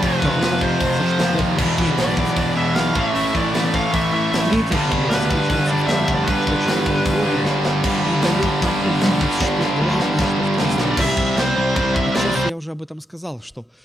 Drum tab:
CC |--------|x-------|--------|x-------|
HH |o-o-o-o-|--o-o-o-|o-o-o-o-|--o-o-o-|
SD |--o---o-|--o---o-|--o---o-|--o---o-|
BD |oo-oo--o|oo-oo--o|-o-oo--o|oo-oo--o|

CC |--------|x-------|--------|x-x-x-x-|
HH |o-o-o---|--o-o-o-|--------|--------|
SD |--o---oo|--o---o-|oo-oo-oo|--o---o-|
BD |oo-oo---|o--oo--o|o---o---|oo--oo--|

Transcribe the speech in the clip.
того, за что Бог гневается на нас. Это проблема. Третья проблема заключается в том, что чревоугодие не дает нам увидеть, что главное, что второстепенное. Отчасти я уже об этом сказал, что